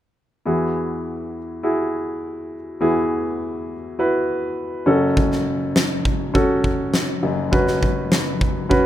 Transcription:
0, 0, Header, 1, 3, 480
1, 0, Start_track
1, 0, Key_signature, 4, "major"
1, 0, Tempo, 589391
1, 375, Time_signature, 4, 2, 24, 8
1, 7212, End_track
2, 0, Start_track
2, 0, Title_t, "Grand piano"
2, 0, Program_c, 0, 0
2, 370, Note_on_c, 0, 64, 56
2, 373, Note_on_c, 0, 40, 47
2, 374, Note_on_c, 0, 66, 47
2, 375, Note_on_c, 0, 52, 45
2, 378, Note_on_c, 0, 68, 62
2, 521, Control_c, 0, 64, 127
2, 1115, Note_off_c, 0, 64, 0
2, 1117, Note_off_c, 0, 66, 0
2, 1119, Note_off_c, 0, 68, 0
2, 1330, Note_on_c, 0, 64, 65
2, 1332, Note_on_c, 0, 66, 54
2, 1337, Note_on_c, 0, 68, 63
2, 2075, Note_off_c, 0, 64, 0
2, 2076, Note_off_c, 0, 66, 0
2, 2078, Note_off_c, 0, 68, 0
2, 2261, Note_off_c, 0, 40, 0
2, 2262, Note_off_c, 0, 52, 0
2, 2284, Note_on_c, 0, 52, 48
2, 2285, Note_on_c, 0, 40, 50
2, 2286, Note_on_c, 0, 64, 61
2, 2287, Note_on_c, 0, 66, 50
2, 2292, Note_on_c, 0, 68, 71
2, 3033, Note_off_c, 0, 64, 0
2, 3034, Note_off_c, 0, 66, 0
2, 3036, Note_off_c, 0, 68, 0
2, 3248, Note_on_c, 0, 64, 58
2, 3248, Note_on_c, 0, 66, 53
2, 3253, Note_on_c, 0, 71, 75
2, 3937, Note_off_c, 0, 40, 0
2, 3937, Note_off_c, 0, 52, 0
2, 3951, Note_off_c, 0, 66, 0
2, 3958, Note_on_c, 0, 61, 68
2, 3963, Note_on_c, 0, 66, 55
2, 3965, Note_on_c, 0, 30, 53
2, 3965, Note_on_c, 0, 42, 56
2, 3968, Note_on_c, 0, 69, 69
2, 3971, Note_off_c, 0, 64, 0
2, 3974, Note_off_c, 0, 71, 0
2, 3983, Control_c, 0, 64, 0
2, 4115, Control_c, 0, 64, 127
2, 4734, Note_off_c, 0, 61, 0
2, 4737, Note_off_c, 0, 66, 0
2, 4739, Note_off_c, 0, 69, 0
2, 5161, Note_on_c, 0, 61, 66
2, 5165, Note_on_c, 0, 66, 60
2, 5167, Note_on_c, 0, 69, 68
2, 5857, Note_off_c, 0, 30, 0
2, 5857, Note_off_c, 0, 42, 0
2, 5887, Note_on_c, 0, 30, 53
2, 5887, Note_on_c, 0, 42, 58
2, 5910, Note_off_c, 0, 61, 0
2, 5913, Note_off_c, 0, 66, 0
2, 5913, Note_off_c, 0, 69, 0
2, 6120, Note_on_c, 0, 61, 57
2, 6124, Note_on_c, 0, 66, 58
2, 6126, Note_on_c, 0, 71, 69
2, 6870, Note_off_c, 0, 61, 0
2, 6872, Note_off_c, 0, 66, 0
2, 6873, Note_off_c, 0, 71, 0
2, 7080, Note_on_c, 0, 61, 66
2, 7083, Note_on_c, 0, 66, 64
2, 7086, Note_on_c, 0, 71, 73
2, 7212, Note_off_c, 0, 30, 0
2, 7212, Note_off_c, 0, 42, 0
2, 7212, Note_off_c, 0, 61, 0
2, 7212, Note_off_c, 0, 66, 0
2, 7212, Note_off_c, 0, 71, 0
2, 7212, End_track
3, 0, Start_track
3, 0, Title_t, "Drums"
3, 4210, Note_on_c, 9, 36, 82
3, 4292, Note_off_c, 9, 36, 0
3, 4331, Note_on_c, 9, 38, 26
3, 4413, Note_off_c, 9, 38, 0
3, 4690, Note_on_c, 9, 38, 94
3, 4771, Note_off_c, 9, 38, 0
3, 4929, Note_on_c, 9, 36, 74
3, 5011, Note_off_c, 9, 36, 0
3, 5172, Note_on_c, 9, 36, 74
3, 5253, Note_off_c, 9, 36, 0
3, 5410, Note_on_c, 9, 36, 64
3, 5491, Note_off_c, 9, 36, 0
3, 5649, Note_on_c, 9, 38, 73
3, 5730, Note_off_c, 9, 38, 0
3, 6131, Note_on_c, 9, 36, 77
3, 6212, Note_off_c, 9, 36, 0
3, 6250, Note_on_c, 9, 38, 28
3, 6332, Note_off_c, 9, 38, 0
3, 6373, Note_on_c, 9, 36, 67
3, 6455, Note_off_c, 9, 36, 0
3, 6610, Note_on_c, 9, 38, 91
3, 6692, Note_off_c, 9, 38, 0
3, 6851, Note_on_c, 9, 36, 79
3, 6932, Note_off_c, 9, 36, 0
3, 7094, Note_on_c, 9, 36, 69
3, 7175, Note_off_c, 9, 36, 0
3, 7212, End_track
0, 0, End_of_file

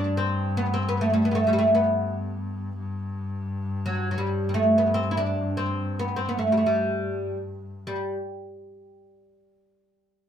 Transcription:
0, 0, Header, 1, 3, 480
1, 0, Start_track
1, 0, Tempo, 500000
1, 9877, End_track
2, 0, Start_track
2, 0, Title_t, "Oud"
2, 0, Program_c, 0, 24
2, 0, Note_on_c, 0, 62, 83
2, 163, Note_off_c, 0, 62, 0
2, 166, Note_on_c, 0, 60, 70
2, 549, Note_on_c, 0, 59, 72
2, 558, Note_off_c, 0, 60, 0
2, 705, Note_off_c, 0, 59, 0
2, 708, Note_on_c, 0, 60, 78
2, 844, Note_off_c, 0, 60, 0
2, 851, Note_on_c, 0, 59, 74
2, 967, Note_off_c, 0, 59, 0
2, 971, Note_on_c, 0, 57, 69
2, 1080, Note_off_c, 0, 57, 0
2, 1090, Note_on_c, 0, 55, 66
2, 1190, Note_off_c, 0, 55, 0
2, 1201, Note_on_c, 0, 59, 67
2, 1249, Note_off_c, 0, 59, 0
2, 1261, Note_on_c, 0, 59, 52
2, 1286, Note_off_c, 0, 59, 0
2, 1296, Note_on_c, 0, 57, 71
2, 1405, Note_off_c, 0, 57, 0
2, 1410, Note_on_c, 0, 55, 60
2, 1424, Note_on_c, 0, 57, 48
2, 1434, Note_off_c, 0, 55, 0
2, 1456, Note_off_c, 0, 57, 0
2, 1468, Note_on_c, 0, 55, 69
2, 1518, Note_off_c, 0, 55, 0
2, 1522, Note_on_c, 0, 57, 71
2, 1663, Note_off_c, 0, 57, 0
2, 1677, Note_on_c, 0, 59, 67
2, 3161, Note_off_c, 0, 59, 0
2, 3702, Note_on_c, 0, 54, 70
2, 3935, Note_off_c, 0, 54, 0
2, 3946, Note_on_c, 0, 54, 52
2, 4009, Note_off_c, 0, 54, 0
2, 4011, Note_on_c, 0, 55, 66
2, 4299, Note_off_c, 0, 55, 0
2, 4311, Note_on_c, 0, 55, 54
2, 4356, Note_off_c, 0, 55, 0
2, 4360, Note_on_c, 0, 57, 75
2, 4584, Note_off_c, 0, 57, 0
2, 4588, Note_on_c, 0, 59, 68
2, 4744, Note_on_c, 0, 60, 72
2, 4752, Note_off_c, 0, 59, 0
2, 4895, Note_off_c, 0, 60, 0
2, 4907, Note_on_c, 0, 64, 57
2, 4963, Note_off_c, 0, 64, 0
2, 4967, Note_on_c, 0, 62, 72
2, 5345, Note_off_c, 0, 62, 0
2, 5349, Note_on_c, 0, 60, 73
2, 5754, Note_on_c, 0, 59, 69
2, 5761, Note_off_c, 0, 60, 0
2, 5914, Note_off_c, 0, 59, 0
2, 5917, Note_on_c, 0, 60, 61
2, 6025, Note_off_c, 0, 60, 0
2, 6035, Note_on_c, 0, 59, 67
2, 6127, Note_off_c, 0, 59, 0
2, 6130, Note_on_c, 0, 57, 63
2, 6244, Note_off_c, 0, 57, 0
2, 6261, Note_on_c, 0, 55, 57
2, 6307, Note_off_c, 0, 55, 0
2, 6311, Note_on_c, 0, 57, 46
2, 6384, Note_off_c, 0, 57, 0
2, 6397, Note_on_c, 0, 55, 64
2, 7073, Note_off_c, 0, 55, 0
2, 7555, Note_on_c, 0, 55, 64
2, 7840, Note_off_c, 0, 55, 0
2, 9877, End_track
3, 0, Start_track
3, 0, Title_t, "Double bass"
3, 0, Program_c, 1, 43
3, 0, Note_on_c, 1, 43, 65
3, 2674, Note_off_c, 1, 43, 0
3, 2680, Note_on_c, 1, 43, 64
3, 7625, Note_off_c, 1, 43, 0
3, 9877, End_track
0, 0, End_of_file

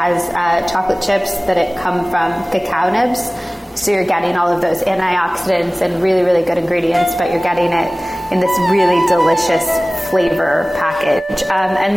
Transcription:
0, 0, Header, 1, 2, 480
1, 0, Start_track
1, 0, Tempo, 500000
1, 11430, End_track
2, 0, Start_track
2, 0, Title_t, "Shakuhachi"
2, 0, Program_c, 0, 77
2, 0, Note_on_c, 0, 77, 50
2, 637, Note_off_c, 0, 77, 0
2, 637, Note_on_c, 0, 78, 50
2, 1049, Note_off_c, 0, 78, 0
2, 1049, Note_on_c, 0, 77, 50
2, 1501, Note_off_c, 0, 77, 0
2, 1501, Note_on_c, 0, 78, 50
2, 1923, Note_off_c, 0, 78, 0
2, 1923, Note_on_c, 0, 77, 50
2, 3442, Note_off_c, 0, 77, 0
2, 6664, Note_on_c, 0, 77, 74
2, 7124, Note_off_c, 0, 77, 0
2, 7124, Note_on_c, 0, 81, 74
2, 8078, Note_off_c, 0, 81, 0
2, 8105, Note_on_c, 0, 83, 83
2, 8259, Note_on_c, 0, 81, 82
2, 8273, Note_off_c, 0, 83, 0
2, 8414, Note_off_c, 0, 81, 0
2, 8420, Note_on_c, 0, 81, 73
2, 8566, Note_on_c, 0, 83, 82
2, 8580, Note_off_c, 0, 81, 0
2, 8710, Note_on_c, 0, 81, 73
2, 8724, Note_off_c, 0, 83, 0
2, 8804, Note_off_c, 0, 81, 0
2, 8810, Note_on_c, 0, 83, 72
2, 8954, Note_on_c, 0, 81, 70
2, 8969, Note_off_c, 0, 83, 0
2, 9101, Note_on_c, 0, 77, 67
2, 9115, Note_off_c, 0, 81, 0
2, 9265, Note_off_c, 0, 77, 0
2, 9271, Note_on_c, 0, 76, 75
2, 9428, Note_on_c, 0, 75, 70
2, 9442, Note_off_c, 0, 76, 0
2, 9610, Note_off_c, 0, 75, 0
2, 9610, Note_on_c, 0, 74, 70
2, 11430, Note_off_c, 0, 74, 0
2, 11430, End_track
0, 0, End_of_file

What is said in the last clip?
has uh, chocolate chips that it come from cacao nibs. So you're getting all of those antioxidants and really, really good ingredients, but you're getting it in this really delicious flavor package. Um, and